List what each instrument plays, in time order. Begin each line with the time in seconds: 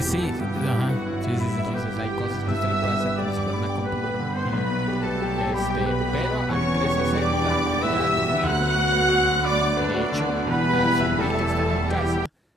Already playing: double bass section E1, cello section E2, grand piano E2 B3 E4 G4 B4 E5 G5, french horn section G3, trombone section G3 B3, viola section G4, violin section G4 G5, trumpet section G4, oboe G4, flute G5
0.06 grand piano B2
0.19 french horn section A3, violin section A4, trumpet section A4, viola section A4, flute A5
0.23 grand piano B3, oboe A4, violin section A5
0.35 double bass section G1, cello section G2, trombone section E3, french horn section G3, trumpet section G4, violin section G4 G5, viola section G4, flute G5
0.40 grand piano G2, oboe G4
0.56 grand piano B3
0.74 grand piano E4
0.86 french horn section F#3, trumpet section F#4, violin section F#4 F#5, viola section F#4, oboe F#4, flute F#5
0.90 grand piano B4
1.06 grand piano E4
1.24 grand piano E5
1.38 french horn section E3, trumpet section E4, oboe E4, viola section E4, violin section E4 E5, flute E5, grand piano B5
1.59 grand piano E5
1.74 french horn section G3, trumpet section G4, oboe G4, viola section G4, violin section G4 G5, grand piano B4, flute G5
1.93 grand piano E4
2.10 grand piano G3
2.30 grand piano B3
2.47 grand piano G2, trombone section G3 B3, french horn section E4, viola section E5, violin section E5 E6, trumpet section E5, oboe E5, flute E6
2.66 grand piano B3
2.82 grand piano G4
3.00 grand piano B4
3.15 grand piano G4, trumpet section D5, violin section D5, flute D6
3.19 french horn section D4, oboe D5, viola section D5, violin section D6
3.36 grand piano G5
3.53 grand piano B5
3.70 grand piano G5
3.85 french horn section B3, oboe B4, trumpet section B4, violin section B4 B5, viola section B4, grand piano B4, flute B5
4.04 grand piano G4
4.19 grand piano D3
4.33 grand piano B3, french horn section C4, oboe C5, trumpet section C5, viola section C5, violin section C5, flute C6
4.38 violin section C6
4.50 double bass section B1, grand piano B1, cello section B2, french horn section B3, viola section B4, oboe B4, trumpet section B4, violin section B4 B5, flute B5
4.71 grand piano B3
4.88 grand piano G4
4.99 french horn section A3, viola section A4, flute A5, violin section A5
5.04 oboe A4, trumpet section A4, violin section A4, grand piano B4
5.22 grand piano G4
5.38 grand piano G5
5.51 french horn section G3, viola section G4, oboe G4, trumpet section G4, violin section G4 G5, flute G5, grand piano B5
5.70 grand piano G5
5.84 french horn section B3, grand piano B4, viola section B4, trumpet section B4, oboe B4, violin section B4 B5, flute B5
6.01 grand piano G4
6.17 grand piano B2
6.32 grand piano B3
6.48 double bass section E1, grand piano E2, trombone section G3 B3, french horn section C#4, violin section C#5, trumpet section C#5, oboe C#5, viola section C#5, flute C#6
6.53 cello section E2, violin section C#6
6.66 grand piano B3
6.84 grand piano G4
6.99 grand piano B4
7.16 french horn section D4, grand piano G4, trumpet section D5, viola section D5, violin section D5 D6, oboe D5, flute D6
7.33 grand piano G5
7.50 grand piano B5
7.67 grand piano G5
7.81 french horn section E4, grand piano B4, trumpet section E5, violin section E5 E6, oboe E5, viola section E5, flute E6
7.99 grand piano G4
8.15 grand piano B2
8.29 grand piano B3
8.43 grand piano D2, double bass section D2, trombone section F#3, viola section F#5, flute F#6, violin section F#6
8.47 cello section D2, french horn section F#4, trumpet section F#5, violin section F#5, oboe F#5
8.59 grand piano B3
8.75 grand piano F#4
8.93 grand piano B4
9.08 grand piano F#4
9.26 grand piano F#5
9.43 oboe D5, trumpet section D5, viola section D5, grand piano B5, violin section D6, flute D6
9.47 french horn section D4, violin section D5
9.61 grand piano F#5
9.77 french horn section D3, oboe D4, viola section D4, violin section D4 D5, trumpet section D4, grand piano B4, flute D5
9.94 grand piano F#4
10.12 grand piano D3
10.28 grand piano B3
10.47 double bass section E1, grand piano E2, cello section E2, trombone section E3 G3, french horn section B3, viola section B4, oboe B4, violin section B4 B5, trumpet section B4, flute B5
10.68 grand piano G3
10.83 grand piano E4
11.00 grand piano E5
11.18 french horn section A3, grand piano G4, violin section A4 A5, oboe A4, viola section A4, trumpet section A4, flute A5
11.34 grand piano E5
11.51 grand piano E6
11.70 grand piano E5
11.88 french horn section G3, oboe G4, violin section G4 G5, grand piano G4, trumpet section G4, flute G5
11.92 viola section G4
12.04 grand piano E4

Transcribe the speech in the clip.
Sí, entonces- ajá. Sí, sí, sí. sí. Entonces hay cosas que usted le puede hacer como si fuera una compu normal. Este, pero al 360 y al Wii, de hecho, a su Wii que está en mi casa,